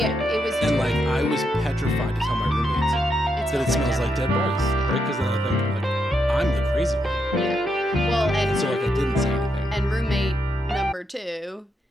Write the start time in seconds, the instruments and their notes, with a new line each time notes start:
Already playing: overdriven electric guitar F5
0.01 fingered electric bass D2, clean electric guitar D3 A3 C4 F#4, tonewheel organ G3 C#4 F#4 A#4, upright piano E4 F#4 C5 A5
0.20 overdriven electric guitar D5
0.33 tonewheel organ C4 E4 F#4 A5
0.53 overdriven electric guitar D5
0.62 fingered electric bass A1, clean electric guitar D3 A3 C4 F#4
0.84 overdriven electric guitar A#4
0.92 fingered electric bass D2, clean electric guitar A3 C4 F#4
1.23 clean electric guitar D3 A3 C4 F#4
1.31 overdriven electric guitar A4
1.54 fingered electric bass A1
1.85 fingered electric bass A1, clean electric guitar D3 A3 C4 F#4
2.21 overdriven electric guitar C6
2.46 fingered electric bass D2
2.52 overdriven electric guitar D6
2.65 overdriven electric guitar C6
2.75 fingered electric bass D2, clean electric guitar A3 C4 F#4
2.82 overdriven electric guitar A#5
2.93 overdriven electric guitar F5
3.12 overdriven electric guitar A#5
3.27 overdriven electric guitar F5
3.41 overdriven electric guitar E5
3.66 fingered electric bass C2, clean electric guitar C3 G3 A#3 E4, upright piano E4 G4 A#4, tonewheel organ G4
3.70 tonewheel organ D4 E4 A#4, upright piano D5
4.28 fingered electric bass G2, clean electric guitar C3 G3 A#3 E4, tenor saxophone D4
4.58 fingered electric bass C2, clean electric guitar G3 A#3 E4, tenor saxophone G4
4.89 clean electric guitar C3 G3 A#3 E4, tenor saxophone D4
5.20 fingered electric bass G2, tenor saxophone C4
5.50 fingered electric bass G2, clean electric guitar C3 G3 A#3 E4
5.84 overdriven electric guitar C5
6.12 fingered electric bass C2, overdriven electric guitar D5
6.42 fingered electric bass C2, clean electric guitar G3 A#3 E4
7.05 overdriven electric guitar C5
7.32 fingered electric bass G1, clean electric guitar G2 F3 B3 D4, upright piano F4 A4 B4 D5, tonewheel organ F4 B4
7.37 tonewheel organ D4 A4, overdriven electric guitar F4
7.67 overdriven electric guitar G4
7.92 fingered electric bass D2, clean electric guitar G2 F3 B3 D4, overdriven electric guitar F4
8.24 fingered electric bass G1, clean electric guitar F3 B3 D4
8.29 overdriven electric guitar G4
8.53 clean electric guitar G2 F3 B3 D4
8.86 fingered electric bass B1
9.15 fingered electric bass C2, clean electric guitar C3 G3 A#3 E4, tonewheel organ D4 E4 G4 A#4, upright piano E4 G4 A#4 D5
9.77 fingered electric bass C2
10.08 fingered electric bass C2, clean electric guitar G3 A#3 E4
10.71 overdriven electric guitar G5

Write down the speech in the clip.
yeah, it was and tw- like I was petrified to tell my roommates It that it smells smells like dead bodies, Yeah. right? Because then I think like I'm the crazy one, Yeah. Well, and and so like I didn't say anything. and roommate number two